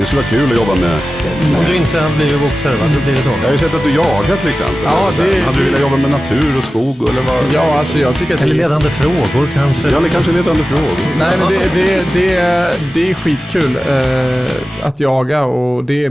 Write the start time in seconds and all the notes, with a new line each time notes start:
Already playing: F#1 A2 E3 A3 D5
0.10 G1 G2 D3 G3, kick, crash
0.32 G1
0.46 snare
0.51 G1 B4
0.55 snare, crash
0.67 snare
0.73 G1 D3 G3 C5, kick
0.78 G2
0.97 F1 F2 C3 F3, crash
1.20 F1, kick
1.40 D2 C5, snare, crash
1.62 C2 F2 C3 F3 C#5
1.84 A1 A2 E3 A3, kick, crash
2.08 A1
2.19 snare
2.29 A1, snare, crash
2.40 snare
2.49 A1 A2 E3 A3 C#5, kick
2.71 A1 A2 E3 A3, crash
2.93 A1 A2 E3 A3, kick
3.14 G1 A2 E3 A3 C#5, snare, crash
3.36 E2
3.58 G1 G2 D3 G3 B4, kick, crash
3.80 G1
3.90 B4
4.02 G1, snare, crash
4.15 snare
4.23 G1 G2 D3 G3 D5, kick
4.44 A1 A2 E3 A3 A4, crash
4.68 A1, kick
4.89 G1, snare, crash
5.10 E2 A2 E3 A3
5.33 A1 A2 E3 A3, kick, open hi-hat
5.54 C2 C3 G3 C4, kick, open hi-hat
5.75 E2 E3 B3 E4, snare, open hi-hat
5.97 open hi-hat
6.09 snare
6.20 open hi-hat
6.41 D#2 D#3 A#3 D#4, kick, open hi-hat
6.63 snare, open hi-hat
6.85 open hi-hat
7.06 A1 A2 E3 A3, kick, open hi-hat
7.28 C2 C3 G3 C4, kick
7.40 snare
7.50 E2 E3 B3 E4, snare, open hi-hat
7.72 open hi-hat
7.84 snare
7.94 open hi-hat
8.15 D#2 D#3 A#3 D#4, kick, open hi-hat
8.37 snare, open hi-hat
8.59 open hi-hat
8.81 A1 A2 E3 A3, kick, open hi-hat
9.03 C2 C3 G3 C4, kick
9.14 snare
9.24 E2 E3 B3 E4, snare, open hi-hat
9.45 open hi-hat
9.57 snare
9.68 open hi-hat
9.90 D#2 D#3 A#3 D#4, kick, open hi-hat
10.11 C2 C3 G3 C4, snare, open hi-hat
10.32 open hi-hat
10.54 A1 A2 E3 A3, kick, open hi-hat
10.76 C2 C3 G3 C4, kick, open hi-hat
10.88 snare
10.97 E2 E3 B3 E4, snare, open hi-hat
11.20 open hi-hat
11.31 snare
11.42 open hi-hat
11.64 D#2 D#3 A#3 D#4, kick, open hi-hat
11.85 C2 C3 G3 C4, snare, open hi-hat
12.07 snare
12.17 floor tom
12.29 A1 A2 E3 A3, kick, crash
12.50 A1 A2 E3 A3, open hi-hat
12.72 A1 A2 E3 A3, snare, open hi-hat
12.94 A1 A2 E3 A3, open hi-hat
13.15 A1 A2 E3 A3, open hi-hat
13.37 A1 A2 E3 A3, open hi-hat
13.59 A1 A2 E3 A3, snare, open hi-hat
13.80 E2 A2 E3 A3, open hi-hat
14.03 A1 A2 E3 A3, kick, open hi-hat
14.25 A1 A2 E3 A3, open hi-hat
14.46 A1 A2 E3 A3, snare, open hi-hat
14.69 A2 E3 A3, open hi-hat